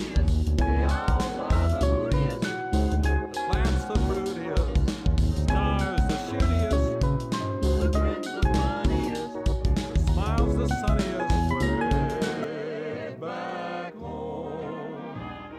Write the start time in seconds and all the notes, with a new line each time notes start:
Already playing: A#3 D#4 F#4 C#5
0.16 D#2, kick
0.28 D#2, kick, open hi-hat, tambourine
0.47 D2, closed hi-hat
0.58 C#2 B3 E4 G#4 B4 C#5 G#5, kick, closed hi-hat
0.89 F#5, closed hi-hat, tambourine
1.08 C#2, kick, closed hi-hat
1.20 snare, clap, closed hi-hat, tambourine
1.38 E4 G#4 B4 C#5
1.50 E2 E5, kick, open hi-hat, tambourine
1.69 closed hi-hat
1.80 C#2 A#2 E4 F#4 C#5, closed hi-hat, tambourine
2.12 C#3 B4, kick, closed hi-hat, tambourine
2.30 closed hi-hat
2.42 F#5, snare, clap, closed hi-hat, tambourine
2.72 C#2 G#3 D#4 F#4 G#4 C5, open hi-hat, tambourine
2.92 D2, closed hi-hat
3.03 C#2 D#4 F#4 G#4 C5 G#5, closed hi-hat
3.34 G#5, closed hi-hat, tambourine
3.52 C2 D#4 F#4 G#4 C5 F#5, kick, closed hi-hat
3.65 C2, snare, clap, closed hi-hat, tambourine
3.95 C#2 A#3 D#4 F4 F#4 A#4 C#5, kick, snare, open hi-hat, tambourine
4.03 F#4
4.14 closed hi-hat
4.26 closed hi-hat, tambourine
4.44 D#4 F#4 A#4 C#5
4.57 C#2, kick, closed hi-hat, tambourine
4.75 C#2, kick, closed hi-hat
4.88 snare, clap, closed hi-hat, tambourine
5.06 D#2, kick
5.18 D#2, kick, open hi-hat, tambourine
5.36 D2, closed hi-hat
5.48 C#2 B3 E4 G#4 B4 C#5 G#5, kick, closed hi-hat
5.79 F#5, closed hi-hat, tambourine
5.98 C#2, kick, closed hi-hat
6.09 snare, clap, closed hi-hat, tambourine
6.28 E4 G#4 B4 C#5
6.40 E2 E5, kick, snare, open hi-hat, tambourine
6.59 closed hi-hat
6.70 C#2 A3 C#4 E4 F#4 C#5, closed hi-hat, tambourine
6.77 A#2
7.01 C#3 B4, kick, closed hi-hat, tambourine
7.20 closed hi-hat
7.32 C5, snare, clap, closed hi-hat, tambourine
7.61 C#2 G#3 D#4 F#4 G#4 C5, open hi-hat, tambourine
7.81 D2, closed hi-hat
7.93 C#2 D#4 F#4 G#4 C5 D#5, closed hi-hat
8.23 F#5, closed hi-hat, tambourine
8.42 C2 D#4 F#4 G#4 C5 G#5, kick, closed hi-hat
8.54 C2, snare, clap, closed hi-hat, tambourine
8.84 C#2 A#3 D#4 F#4 A#4 C#5, kick, open hi-hat, tambourine
9.04 closed hi-hat
9.15 closed hi-hat, tambourine
9.34 D#4 F#4 A#4 C#5
9.46 C#2, kick, closed hi-hat, tambourine
9.65 C#2, kick, closed hi-hat
9.77 G#5, snare, clap, closed hi-hat, tambourine
9.95 D#2, kick
10.07 D#2 F#5 A#5, kick, open hi-hat, tambourine
10.26 D2 D#5 F#5, closed hi-hat
10.38 C#2 B3 E4 G#4 B4 C#5, kick, closed hi-hat
10.69 F#5, closed hi-hat, tambourine
10.87 C#2 E5, kick, closed hi-hat
10.99 snare, clap, closed hi-hat, tambourine
11.18 E4 G#4 B4 C#5 G#5
11.30 E2, kick, snare, open hi-hat, tambourine
11.49 B5, closed hi-hat
11.60 C#2 A#3 E4 F#4 C#5 A#5, closed hi-hat, tambourine
11.81 G#5
11.91 C#3, kick, closed hi-hat, tambourine
12.10 closed hi-hat
12.22 F#5, snare, clap, closed hi-hat, tambourine